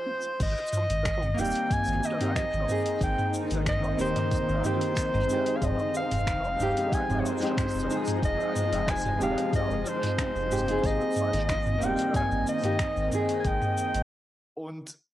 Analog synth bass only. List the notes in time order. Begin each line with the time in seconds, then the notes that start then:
0.40 G#1
0.90 G#1
1.38 D#1
1.88 G#1
2.53 G#1
3.01 G#1
3.51 G#1
3.99 D#1
4.49 G#1
5.14 G#1
5.62 F1
6.12 F1
6.60 D#1
7.09 F1
7.75 F1
8.23 F1
8.72 F1
9.21 D#1
9.70 F1
10.36 F1
10.83 G#1
11.33 G#1
11.81 D#1
12.31 G#1
12.97 G#1
13.45 G#1
13.94 G#1